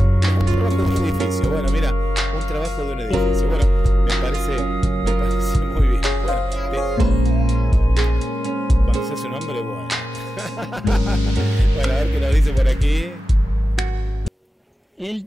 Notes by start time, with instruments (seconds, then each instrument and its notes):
Already playing: fm electric piano F#3 C#4 F4 G#4 A#4 C#5, nylon-string guitar F#3 C#4 F#4 A#4, woodwind section A#4 D#5 F5 C#6
0.00 808-style bass F#2
0.22 nylon-string guitar D#4, clap, closed hi-hat
0.47 nylon-string guitar F4, closed hi-hat
0.70 nylon-string guitar C#4, closed hi-hat
0.96 closed hi-hat
1.20 nylon-string guitar C#4 F4 A#4, closed hi-hat
1.43 808-style bass F#1, kick, closed hi-hat
1.68 closed hi-hat
2.17 clap, closed hi-hat
2.41 closed hi-hat
2.65 open hi-hat
3.11 808-style bass F#1, fm electric piano F#3 C#4, nylon-string guitar F#3 A#4, woodwind section C#4 D#5 D#6, kick, closed hi-hat
3.15 fm electric piano F4 A#4
3.39 closed hi-hat
3.62 808-style bass F#1, kick, closed hi-hat
3.85 kick, closed hi-hat
4.10 nylon-string guitar D#4, clap, closed hi-hat
4.34 nylon-string guitar F4, closed hi-hat
4.58 nylon-string guitar C#4, closed hi-hat
4.83 808-style bass F#1, kick, closed hi-hat
5.06 nylon-string guitar C#4 F4 A#4, closed hi-hat
5.31 closed hi-hat
5.55 808-style bass F#1, kick, closed hi-hat
5.79 kick
6.04 fm electric piano G#4 C#5, clap, closed hi-hat
6.28 fm electric piano C5 F5, closed hi-hat
6.52 closed hi-hat
6.77 fm electric piano G#4 C#5
6.97 808-style bass A#1, fm electric piano A#2 G#3, nylon-string guitar A#3 C5, woodwind section C#4 A#4 G#5 C6, kick, closed hi-hat
7.02 fm electric piano C#4 B4
7.11 fm electric piano C5
7.25 closed hi-hat
7.49 closed hi-hat
7.72 808-style bass A#1, kick, closed hi-hat
7.97 nylon-string guitar G#4, clap, closed hi-hat
8.21 closed hi-hat
8.44 nylon-string guitar C#4, closed hi-hat
8.70 808-style bass A#1, kick, closed hi-hat
8.94 nylon-string guitar C#4 G#4 C5, closed hi-hat
9.18 closed hi-hat
9.41 closed hi-hat
9.91 clap, closed hi-hat
10.15 closed hi-hat
10.39 open hi-hat
10.84 808-style bass G#1, fm electric piano G#2 F#3, nylon-string guitar G#3 A#4, kick, closed hi-hat, downlifter
10.89 fm electric piano C4 A#4
10.95 fm electric piano C#4
11.36 808-style bass G#2, nylon-string guitar C#4 F#4 A#4, closed hi-hat
11.59 808-style bass G#1, kick
11.83 nylon-string guitar C#4, finger snap, closed hi-hat
12.09 808-style bass C2
12.32 808-style bass G#1, kick, closed hi-hat
12.45 closed hi-hat
12.57 kick, closed hi-hat
12.69 closed hi-hat
12.81 kick, closed hi-hat
13.29 808-style bass G#1, kick, closed hi-hat
13.78 nylon-string guitar F#4, finger snap, closed hi-hat